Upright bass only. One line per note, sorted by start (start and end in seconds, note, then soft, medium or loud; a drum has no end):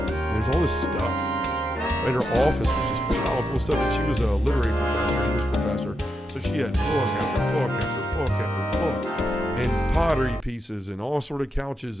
0.07 0.52 D#2 medium
0.53 0.97 D#2 medium
0.98 1.42 F2 medium
1.44 1.88 D#2 medium
1.90 2.33 E2 medium
2.34 2.62 C2 medium
2.65 muted upright bass stroke soft
2.80 3.24 A#1 loud
3.26 3.70 A1 loud
3.72 4.16 A#1 loud
4.18 4.62 C2 loud
4.63 5.07 D2 loud
5.08 5.52 C2 loud
5.54 5.98 D2 loud
5.99 6.43 F2 medium
6.45 6.89 G2 medium
6.90 7.05 G#2 loud
7.05 7.20 G2 medium
7.21 7.35 F2 medium
7.37 7.80 C3 loud
7.81 7.97 A#2 loud
7.97 8.11 G2 medium
8.11 8.26 D#2 medium
8.27 8.71 G2 medium
8.73 9.17 D#2 loud
9.19 9.62 F2 medium
9.64 10.08 F1 loud
10.09 10.40 G1 medium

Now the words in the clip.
And there's all this stuff. Right? Her office was just piled full of stuff. And she was a literary professor, English professor. So she had book after book after book after book and pottery pieces and all sort of couches.